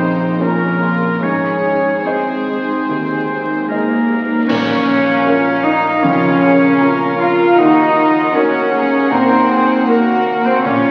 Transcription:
Already playing: double bass section A#1, felt piano F2 A#2 C#4 A#4 F5, harp A#2 F3 A#3 F4 A#4, viola section C#3 A#3, cello section C4, violin section D#4 C5, oboe C5
0.41 cello section A#3, felt piano C#4 F4 A#4, violin section C#4 A#4, harp A#4, oboe A#4
0.81 harp C#4, violin section F4
1.22 double bass section G#1, felt piano G#2, harp G#2, viola section G#3 D#4, cello section C#4, violin section G#4 C#5, oboe C#5
1.64 harp D#4
2.05 viola section G#3, cello section C4, felt piano D#4 G#4 D#5, oboe C5, violin section C5, harp D#5
2.49 harp D#4
2.89 felt piano D#2, harp D#3
3.30 viola section A#3, harp D#4
3.68 viola section G#3, cello section A#3, french horn section A#3, felt piano D#4 G#4 D#5, oboe A#4, flute A#4, harp D#5
4.11 harp D#4
4.48 double bass section A#1, felt piano A#2, harp A#2, cello section C#4, french horn section C#4, viola section A#4, oboe C#5, flute C#5, violin section F5, concert bass drum, crash
4.89 harp C#4
5.26 felt piano C#4 F4 A#4, harp A#4
5.64 harp C#4, cello section D#4, french horn section D#4, oboe D#5, flute D#5
6.03 felt piano F2, harp C#3, cello section C#4, french horn section C#4, violin section F4, oboe C#5, flute C#5
6.43 harp C#4, violin section G#4
6.81 felt piano C#4 F4 A#4, harp A#4, violin section A#4
7.19 harp C#4, cello section F4, french horn section F4, flute F5, oboe F5
7.57 double bass section D#2, felt piano D#2, harp D#3, cello section D#4, french horn section D#4, violin section F#4 F#5, flute D#5, oboe D#5
7.97 harp A#3, violin section F4
8.35 felt piano A#3 F#4 A#4, cello section C#4, french horn section C#4, violin section F#4, harp A#4, flute C#5, oboe C#5
8.73 harp A#3, violin section G#4
9.10 felt piano A#2, cello section C4, french horn section C4, harp D#4, violin section A#4, oboe C5, flute C5
9.49 harp A#3, violin section G#4
9.87 french horn section A#3, cello section A#3, felt piano A#3 F#4 A#4, violin section F#4, flute A#4, harp A#4, oboe A#4
10.26 harp A#3
10.45 french horn section C4, cello section C4, oboe C5, flute C5
10.64 double bass section A#1, harp A#2, felt piano A#2, cello section C#4, french horn section C#4, violin section F4 F5, viola section A#4, flute C#5, oboe C#5

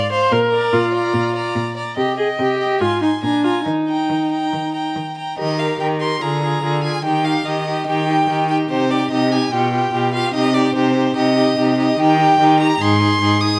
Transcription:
Already playing: cello G#2, viola D5, violin F5 C6
0.12 viola C5, violin F5 C6
0.32 cello A#2, viola A#4
0.53 violin D5 A#5
0.73 cello A#2, viola F4
0.94 violin D5 A#5
1.14 cello A#2
1.35 violin D5 A#5
1.56 cello A#2
1.77 violin D5 A#5
1.97 cello C3, viola G4, violin D#5 G5
2.18 viola G#4, violin D#5 G5
2.39 cello C3, viola G4
2.60 violin D#5 G5
2.81 cello G#2, viola F4, violin G#5 C6
3.02 viola D#4, violin G#5 C6
3.23 cello A#2, viola D4, violin G#5 A#5
3.44 viola F4, violin G#5 A#5
3.66 cello D#3, viola D#4
3.88 violin G5 A#5
4.10 cello D#3
4.31 violin G5 A#5
4.53 cello D#3
4.74 violin G5 A#5
4.96 cello D#3
5.17 violin G5 A#5
5.38 cello D#3, viola G4, violin A#4 D#5
5.59 viola G4, violin A#4 F5
5.79 cello D#3, viola G4, violin A#4 G5
6.01 viola G4, violin A#4 C6
6.21 cello D3, viola F4, violin G#4 A#5
6.43 viola F4, violin G#4
6.63 cello D3, viola F4, violin G#4
6.84 viola F4, violin G#4 G#5
7.04 cello D#3, viola D#4, violin G4 G5
7.24 viola D#4, violin G4 F5
7.45 cello D#3, viola D#4, violin G4 D#5
7.67 viola D#4, violin G4
7.86 cello D#3, viola D#4, violin G4 G5
8.09 viola D#4, violin G4
8.29 cello D#3, viola D#4, violin G4
8.50 viola D#4, violin G4 G5
8.70 cello C3, viola D#4, violin G4 C5
8.90 viola D#4, violin G4 D5
9.11 cello C3, viola D#4, violin G4 D#5
9.31 viola D#4, violin G4 G#5
9.52 cello B2, viola F4, violin G4 G5
9.73 viola F4, violin G4
9.93 cello B2, viola F4, violin G4
10.14 viola F4, violin G4 F5
10.34 cello C3, viola D#4, violin G4 D#5
10.54 viola D#4, violin G4 D5
10.74 cello C3, viola D#4, violin G4 C5
10.95 viola D#4, violin G4
11.15 cello C3, viola D#4, violin G4 D#5
11.36 viola D#4, violin G4
11.57 cello C3, viola D#4, violin G4
11.78 viola D#4, violin G4 D#5
11.98 cello D#3, viola D#4, violin G4 G5
12.20 viola D#4, violin G4
12.39 cello D#3, viola D#4, violin G4
12.60 viola D#4, violin G4 A#5
12.80 cello G#2, viola D#4, violin G#4 C6
13.00 viola D#4, violin G#4
13.21 cello G#2, viola D#4, violin G#4
13.41 viola D#4, violin G#4 D#6

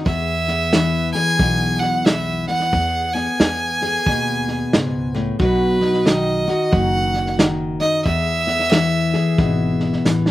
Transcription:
Already playing: steel-string acoustic guitar B3
0.05 upright bass E2, steel-string acoustic guitar E2 G#4, fiddle E5, kick, snare
0.48 steel-string acoustic guitar B3, snare
0.73 steel-string acoustic guitar E3, snare, hi-hat pedal
1.13 steel-string acoustic guitar G#4, fiddle G#5, snare
1.39 upright bass B1, steel-string acoustic guitar B2, kick, snare
1.80 fiddle F#5, snare
2.06 steel-string acoustic guitar E3, fiddle E5, snare, hi-hat pedal
2.47 steel-string acoustic guitar B3, fiddle F#5, snare
2.60 snare
2.73 upright bass E2, steel-string acoustic guitar G#4, kick, snare
3.13 steel-string acoustic guitar B3, fiddle G#5, snare
3.40 upright bass E2, snare, hi-hat pedal
3.81 steel-string acoustic guitar G#4, snare
4.06 upright bass D#2, steel-string acoustic guitar B2, kick, snare
4.48 snare
4.73 upright bass C#2, steel-string acoustic guitar G#2, snare, hi-hat pedal
5.14 steel-string acoustic guitar A2, snare
5.39 upright bass B1, steel-string acoustic guitar B2 F#4, fiddle B4, kick, snare
5.81 steel-string acoustic guitar D#4, snare
5.94 snare
6.06 steel-string acoustic guitar D#3, fiddle D#5, snare, hi-hat pedal
6.48 steel-string acoustic guitar F#4, snare
6.72 upright bass F#1, steel-string acoustic guitar F#2, fiddle F#5, kick, snare
7.14 snare
7.26 snare
7.39 steel-string acoustic guitar D#3, snare, hi-hat pedal
7.80 steel-string acoustic guitar D#4, fiddle D#5, snare
8.05 steel-string acoustic guitar E2 G#4, upright bass E2, fiddle E5, kick, snare
8.47 steel-string acoustic guitar B3, snare
8.59 snare
8.71 steel-string acoustic guitar E3, snare, hi-hat pedal
9.13 steel-string acoustic guitar G#4, snare
9.38 upright bass G#1, steel-string acoustic guitar B2, kick, snare
9.80 snare
9.93 snare
10.05 upright bass A1, steel-string acoustic guitar E3, snare, hi-hat pedal
10.26 snare

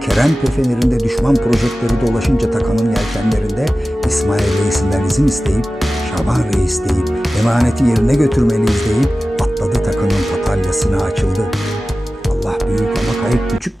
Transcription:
Already playing: analog synth pad B3 D#4 G#4, soft synth lead C#4
0.10 analog synth bass G#1, snare, closed hi-hat
0.28 closed hi-hat
0.46 analog synth bass G#1, kick, closed hi-hat
0.64 closed hi-hat
0.82 analog synth bass F#1, analog synth pad A#3 C#4 F#4, soft synth lead A#4, kick, closed hi-hat
1.00 closed hi-hat
1.17 analog synth bass F#1, closed hi-hat
1.35 closed hi-hat
1.53 analog synth bass F#1, snare, closed hi-hat
1.71 closed hi-hat
1.89 analog synth bass F#1, closed hi-hat
2.07 closed hi-hat
2.24 analog synth bass C#2, soft synth lead A#4, kick, closed hi-hat
2.43 closed hi-hat
2.60 analog synth bass F#1, kick
2.78 closed hi-hat
2.96 analog synth bass F#1, snare, closed hi-hat
3.14 closed hi-hat
3.32 analog synth bass F#1, soft synth lead A4, kick, closed hi-hat
3.50 closed hi-hat
3.67 analog synth bass D2, analog synth pad A3 D4, kick, closed hi-hat
3.85 closed hi-hat
4.03 analog synth bass D2, closed hi-hat
4.21 closed hi-hat
4.39 analog synth bass D2, snare, closed hi-hat
4.57 closed hi-hat
4.75 analog synth bass D2, closed hi-hat
4.92 closed hi-hat
5.10 analog synth bass A1, kick, closed hi-hat
5.28 closed hi-hat
5.46 analog synth bass D2, kick
5.64 closed hi-hat
5.81 analog synth bass D2, snare, closed hi-hat
6.00 closed hi-hat
6.17 analog synth bass D2, kick, closed hi-hat
6.35 closed hi-hat
6.53 analog synth bass D#2, analog synth pad A#3 D#4, soft synth lead F#4, kick, closed hi-hat
6.71 closed hi-hat
6.89 analog synth bass D#2, closed hi-hat
7.07 closed hi-hat
7.25 analog synth bass D#2, snare, closed hi-hat
7.42 closed hi-hat
7.60 analog synth bass D#2, closed hi-hat
7.78 closed hi-hat
7.96 analog synth bass A#1, soft synth lead G#4, kick, closed hi-hat
8.14 closed hi-hat
8.32 analog synth bass D#2, kick
8.50 closed hi-hat
8.67 analog synth bass D#2, snare, closed hi-hat
8.85 closed hi-hat
9.03 analog synth bass D#2, soft synth lead A#4, kick, closed hi-hat
9.21 closed hi-hat
9.39 analog synth bass G#1, analog synth pad B3 G#4, kick, closed hi-hat
9.57 closed hi-hat
9.75 analog synth bass G#1, closed hi-hat
9.92 closed hi-hat
10.10 analog synth bass G#1, snare, closed hi-hat
10.28 closed hi-hat
10.46 analog synth bass G#1, closed hi-hat
10.64 closed hi-hat
10.82 analog synth bass D#2, kick, closed hi-hat
10.99 closed hi-hat
11.17 analog synth bass G#1, kick
11.35 closed hi-hat
11.53 analog synth bass G#2, snare, closed hi-hat
11.71 closed hi-hat
11.89 analog synth bass G#1, kick, closed hi-hat
12.07 closed hi-hat
12.24 analog synth bass F#1, analog synth pad A#3 C#4 F#4, soft synth lead A#4, kick, closed hi-hat
12.42 closed hi-hat
12.60 analog synth bass F#1, closed hi-hat
12.78 closed hi-hat
12.96 analog synth bass F#1, snare, closed hi-hat
13.14 closed hi-hat
13.32 analog synth bass F#1, closed hi-hat
13.50 closed hi-hat

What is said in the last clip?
Kerem Pefener'inde düşman projektörü dolaşınca takanın yelkenlerinde İsmail Reis'inden izin isteyip Şaban Reis deyip emaneti yerine götürmeliyiz deyip atladı takının patalyasına açıldı. Allah büyük ama kayık küçük